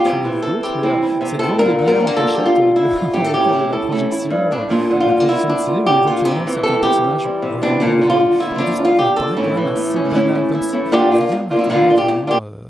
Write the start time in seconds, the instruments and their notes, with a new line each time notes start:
0.04 nylon-string guitar C3 E3 G3 C4 E4 G4
0.24 nylon-string guitar E3 G3 C4 E4
0.42 nylon-string guitar A4, muted nylon-string guitar stroke
0.63 nylon-string guitar G3 C4 E4 G4
0.83 nylon-string guitar C3 E3 G3 C4 E4
1.02 nylon-string guitar G3 C4 E4
1.21 nylon-string guitar C3, muted nylon-string guitar stroke
1.39 nylon-string guitar B2 G3 C4 E4 A4
1.58 nylon-string guitar A#2 D3 A#3 D4 A#4, muted nylon-string guitar stroke
1.79 nylon-string guitar D3
1.85 nylon-string guitar F3 A#3 D4 F4 A#4
1.90 nylon-string guitar F3 A#3 D4 F4
1.94 nylon-string guitar F3 G3 A#3 D4 F4
1.99 nylon-string guitar A#2 F3 A#3 D4 F4
2.07 nylon-string guitar A#3
2.17 nylon-string guitar A#3 D4 F4 A4
2.35 nylon-string guitar A#2 F3 A#3 D4 F4 G4
2.46 nylon-string guitar F4
2.57 nylon-string guitar A#3 D4 F4
2.76 nylon-string guitar E4, muted nylon-string guitar stroke
2.96 nylon-string guitar F4
3.13 nylon-string guitar A2 G4, muted nylon-string guitar stroke
3.24 nylon-string guitar A4
3.34 nylon-string guitar C#4 G4
3.39 nylon-string guitar E3 A3 C#4 E4
3.44 nylon-string guitar E3 A3 C#4 E4
3.48 nylon-string guitar E3 A3 C#4 E4
3.53 nylon-string guitar A2 E3 A3 C#4 E4
3.72 nylon-string guitar A3 C#4 E4 A4
3.91 nylon-string guitar A2 E3 A3 C#4 E4 A4
4.11 nylon-string guitar A3 C#4 E4
4.30 nylon-string guitar G2, muted nylon-string guitar stroke
4.51 nylon-string guitar A2 D4
4.69 nylon-string guitar A#2 F3 A#3 D4 E4 F4
4.89 nylon-string guitar D3 A#3 D4 F4
5.00 nylon-string guitar F4
5.08 nylon-string guitar F3 G3 A#3 D4 F4
5.20 nylon-string guitar A#3
5.27 nylon-string guitar A#3 D4 E4 F4
5.47 nylon-string guitar D4, muted nylon-string guitar stroke
5.67 nylon-string guitar A#3 D4 F4
5.86 nylon-string guitar A2 G4
6.06 nylon-string guitar A#2 A#3 D4 F4
6.25 nylon-string guitar C3 E3 G3 C4 E4 G4
6.45 nylon-string guitar E3 G3 C4 E4
6.63 nylon-string guitar E3 G3 C4 E4 A4
6.83 nylon-string guitar G3 C4 E4 G4
7.04 muted nylon-string guitar stroke
7.23 nylon-string guitar G3 C4 E4
7.42 nylon-string guitar C3
7.62 nylon-string guitar B2 G3 C4 D4 E4
7.80 nylon-string guitar A#2 F3 A#3 D4 E4 F4
8.01 nylon-string guitar D3 A#3 D4 F4
8.10 nylon-string guitar F4
8.20 muted nylon-string guitar stroke
8.39 nylon-string guitar A#3 D4 E4 F4
8.50 nylon-string guitar F3 A#3 D4 F4
8.54 nylon-string guitar F3 A#3 D4 F4
8.59 nylon-string guitar A#2 F3 A#3 D4 F4
8.79 nylon-string guitar A#3 D4 F4
8.85 nylon-string guitar F4
8.98 nylon-string guitar G4, muted nylon-string guitar stroke
9.16 nylon-string guitar A#3 D4 F4 A4
9.36 nylon-string guitar A2 E3 A3 C#4 E4
9.56 nylon-string guitar E3 A3 C#4 E4
9.75 nylon-string guitar A3, muted nylon-string guitar stroke
9.94 nylon-string guitar A3 C#4 E4
10.05 nylon-string guitar E3 A3 C#4 E4
10.09 nylon-string guitar E3 A3 C#4 E4
10.14 nylon-string guitar A2 E3 A3 C#4 E4
10.33 nylon-string guitar A3 C#4 E4
10.53 nylon-string guitar E4, muted nylon-string guitar stroke
10.72 nylon-string guitar A3 C#4 E4
10.92 nylon-string guitar A#2 D3 F3 A#3 D4 F4 G4
11.11 nylon-string guitar A#3 D4 F4
11.21 nylon-string guitar F4
11.30 muted nylon-string guitar stroke
11.50 nylon-string guitar A#3 D4 F4
11.56 nylon-string guitar F3 A#3 D4 E4 F4
11.60 nylon-string guitar F3 A#3 D4 F4
11.65 nylon-string guitar F3 A#3 D4 F4
11.69 nylon-string guitar A#2 D3 F3 A#3 D4 F4
11.88 nylon-string guitar A#3 D4 F4
11.98 nylon-string guitar G4
12.08 muted nylon-string guitar stroke
12.27 nylon-string guitar A#3 D4 F4 G4